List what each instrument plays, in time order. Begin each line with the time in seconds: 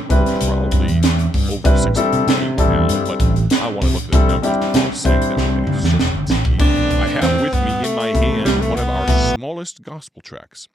0.09 fretless electric bass C2, grand piano G3 C4 D4 E4 B4, kick, closed hi-hat
0.26 snare, closed hi-hat
0.41 fretless electric bass C2, closed hi-hat
0.71 fretless electric bass G2, kick, closed hi-hat
0.88 fretless electric bass E2, closed hi-hat
1.03 snare, closed hi-hat
1.19 closed hi-hat
1.34 fretless electric bass G2, kick, open hi-hat
1.50 muted fretless electric bass stroke, closed hi-hat
1.64 fretless electric bass C2, grand piano G3 C4 D4 E4 B4, kick, closed hi-hat
1.82 fretless electric bass A1
1.96 grand piano G3 C4 D4 E4 A4, closed hi-hat
2.13 fretless electric bass C3, closed hi-hat
2.27 fretless electric bass C3, snare, closed hi-hat
2.57 fretless electric bass A1, grand piano G3 C4 D4 E4 A4, kick, closed hi-hat
2.75 fretless electric bass E2
2.89 fretless electric bass G2, closed hi-hat
3.06 muted fretless electric bass stroke, closed hi-hat
3.20 fretless electric bass A1, kick, closed hi-hat
3.36 closed hi-hat
3.50 snare, closed hi-hat
3.82 fretless electric bass C3, kick, snare, open hi-hat
3.98 closed hi-hat
4.12 fretless electric bass C2, grand piano G3 C4 D4 E4 A4, kick, closed hi-hat
4.29 closed hi-hat
4.42 grand piano G3 C4 D4 E4 G4, closed hi-hat
4.61 snare
4.74 fretless electric bass C3, snare, closed hi-hat
4.91 muted fretless electric bass stroke
5.04 fretless electric bass C2, grand piano G3 C4 D4 E4 C5, kick, closed hi-hat
5.22 closed hi-hat
5.37 fretless electric bass C2, snare
5.67 fretless electric bass G2, mid tom
5.82 fretless electric bass E2, snare
5.97 fretless electric bass E1, snare
6.13 fretless electric bass G1
6.28 fretless electric bass A1, snare
6.45 fretless electric bass B1, kick
6.58 fretless electric bass C2, grand piano E3 A3 B3 C4 D4, tenor saxophone D4, kick, crash
6.76 fretless electric bass B1, closed hi-hat
6.91 kick, closed hi-hat
7.07 closed hi-hat
7.21 fretless electric bass E2, tenor saxophone C4, snare, closed hi-hat
7.38 closed hi-hat
7.53 fretless electric bass G2, tenor saxophone B3, kick, closed hi-hat
7.69 closed hi-hat
7.84 tenor saxophone A3, closed hi-hat
8.00 closed hi-hat
8.13 fretless electric bass C2, grand piano C3 E3 A3 B3 E4, kick, closed hi-hat
8.45 fretless electric bass C2, tenor saxophone G3, snare, closed hi-hat
8.61 tenor saxophone A3, closed hi-hat
8.76 fretless electric bass C2, tenor saxophone B3, closed hi-hat
9.07 fretless electric bass C2, grand piano B2 E3 A3 B3 E4, kick, closed hi-hat
9.24 fretless electric bass B1, closed hi-hat